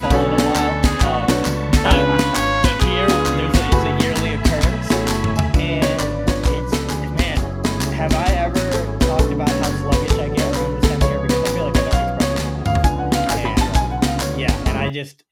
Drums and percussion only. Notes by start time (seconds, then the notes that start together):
0.10 kick, ride bell, tambourine
0.38 snare, ride bell, tambourine
0.56 clap, ride bell, tambourine
0.83 kick, snare, ride bell, tambourine
1.00 kick, clap, ride bell, tambourine
1.28 snare, ride bell, tambourine
1.45 clap, ride bell, tambourine
1.73 kick, snare, ride bell, tambourine
1.91 kick, ride bell, tambourine
2.18 snare, ride bell, tambourine
2.35 clap, ride bell, tambourine
2.63 kick, snare, ride bell, tambourine
2.81 kick, clap, ride bell, tambourine
3.08 snare, ride bell, tambourine
3.26 clap, ride bell, tambourine
3.53 kick, snare, ride bell, tambourine
3.72 kick, ride bell, tambourine
4.00 snare, ride bell, tambourine
4.17 clap, ride bell, tambourine
4.44 kick, snare, ride bell, tambourine
4.62 kick, clap, ride bell, tambourine
4.90 snare, ride bell, tambourine
5.08 snare, clap, tambourine
5.24 mid tom
5.36 floor tom, tambourine
5.54 kick, crash, tambourine
5.82 snare, closed hi-hat, tambourine
5.99 clap, closed hi-hat, tambourine
6.27 kick, snare, closed hi-hat, tambourine
6.45 kick, clap, closed hi-hat, tambourine
6.72 snare, closed hi-hat, tambourine
6.90 clap, closed hi-hat, tambourine
7.17 kick, snare, closed hi-hat, tambourine
7.35 kick, closed hi-hat, tambourine
7.64 snare, closed hi-hat, tambourine
7.81 clap, closed hi-hat, tambourine
8.09 kick, snare, closed hi-hat, tambourine
8.27 kick, clap, closed hi-hat, tambourine
8.54 snare, closed hi-hat, tambourine
8.72 clap, closed hi-hat, tambourine
9.00 kick, snare, closed hi-hat, tambourine
9.19 kick, closed hi-hat, tambourine
9.47 snare, closed hi-hat, tambourine
9.64 clap, closed hi-hat, tambourine
9.92 kick, snare, closed hi-hat, tambourine
10.09 kick, clap, closed hi-hat, tambourine
10.37 snare, closed hi-hat, tambourine
10.54 clap, closed hi-hat, tambourine
10.82 kick, snare, closed hi-hat, tambourine
11.01 kick, closed hi-hat, tambourine
11.29 snare, closed hi-hat, tambourine
11.46 clap, closed hi-hat, tambourine
11.74 kick, snare, closed hi-hat, tambourine
11.92 kick, clap, closed hi-hat, tambourine
12.20 snare, closed hi-hat, tambourine
12.37 snare, clap, tambourine
12.65 mid tom, tambourine
12.75 floor tom
12.84 kick, closed hi-hat, tambourine
13.12 snare, closed hi-hat, tambourine
13.29 clap, closed hi-hat, tambourine
13.57 kick, snare, closed hi-hat, tambourine
13.74 kick, clap, closed hi-hat, tambourine
14.02 snare, closed hi-hat, tambourine
14.20 clap, closed hi-hat, tambourine
14.48 kick, snare, closed hi-hat, tambourine
14.66 kick, closed hi-hat, tambourine